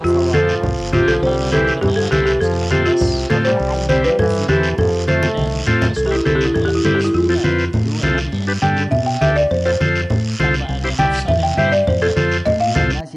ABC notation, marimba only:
X:1
M:4/4
L:1/8
Q:1/4=203
K:C
V:1 name="Marimba"
F2 A4 F A | c2 A2 G A G G | A2 G F3 A c- | c2 c B A2 G2 |
A2 c4 z2 | (3A G E (3A G E (3A G E (3A G E | F6 z2 | z2 g2 e g e d |
c c z6 | z2 g2 e g e d | c A z2 _e f3 |]